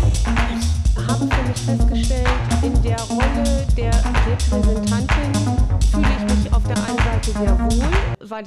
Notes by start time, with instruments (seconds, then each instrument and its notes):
Already playing: sub bass A#1
0.03 acid bass G#2
0.14 kick, open hi-hat, cabasa
0.26 acid bass A#3, clap, cabasa
0.38 acid bass A#3, kick, clap, cabasa
0.50 acid bass A#3
0.62 sub bass D#2, open hi-hat, cabasa
0.74 acid bass A#1, cabasa
0.85 kick, open hi-hat, cabasa
0.98 acid bass A#2, cabasa
1.09 sub bass A#2, acid bass A#3, open hi-hat, cabasa
1.21 acid bass C#4, cabasa
1.32 acid bass A#2, kick, clap, cabasa
1.45 acid bass G#2, cabasa
1.56 sub bass A#2, open hi-hat, cabasa
1.68 acid bass A#3, cabasa
1.80 sub bass A#1, acid bass A#3, kick, cabasa
1.92 acid bass A#3
2.03 kick, open hi-hat, cabasa
2.16 acid bass A#1, cabasa
2.27 kick, clap, cabasa
2.39 acid bass A#2
2.50 sub bass D#2, acid bass A#3, clap, open hi-hat, cabasa
2.63 acid bass C#4, cabasa
2.74 acid bass A#2, kick, cabasa
2.87 acid bass G#2, cabasa
2.98 open hi-hat, cabasa
3.10 acid bass A#3, open hi-hat, cabasa
3.21 acid bass A#3, kick, clap, cabasa
3.34 sub bass G#1, acid bass A#3, cabasa
3.45 sub bass A#1, open hi-hat, cabasa
3.58 acid bass A#1, cabasa
3.69 sub bass G#1, kick, cabasa
3.81 acid bass G#2
3.92 acid bass G#3, kick, open hi-hat, cabasa
4.04 acid bass B3, clap, cabasa
4.16 acid bass G#2, kick, clap, cabasa
4.28 acid bass F#2
4.40 sub bass C#2, open hi-hat, cabasa
4.52 acid bass G#3, cabasa
4.63 acid bass G#3, kick, open hi-hat, cabasa
4.76 acid bass G#3, cabasa
4.87 sub bass G#2, open hi-hat, cabasa
4.99 acid bass G#1, cabasa
5.10 kick, clap, cabasa
5.23 acid bass G#2, cabasa
5.34 sub bass G#2, acid bass G#3, open hi-hat, cabasa
5.46 acid bass B3, cabasa
5.58 sub bass G#1, acid bass G#2, kick, cabasa
5.70 acid bass F#2
5.81 kick, open hi-hat, cabasa
5.94 acid bass G#3, cabasa
6.05 acid bass G#3, kick, clap, cabasa
6.17 acid bass G#3
6.28 sub bass C#2, clap, open hi-hat, cabasa
6.41 acid bass G#1, cabasa
6.52 kick, cabasa
6.64 acid bass G#2, cabasa
6.76 acid bass G#3, open hi-hat, cabasa
6.88 acid bass B3, open hi-hat, cabasa
6.99 acid bass G#2, kick, clap, cabasa
7.12 sub bass F#1, acid bass F#2, cabasa
7.23 sub bass G#1, open hi-hat, cabasa
7.35 acid bass G#3, cabasa
7.47 sub bass A#1, acid bass A#3, kick, cabasa
7.59 acid bass A#3
7.70 kick, open hi-hat, cabasa
7.82 acid bass C#3, clap, cabasa
7.94 kick, clap, cabasa
8.06 acid bass A#2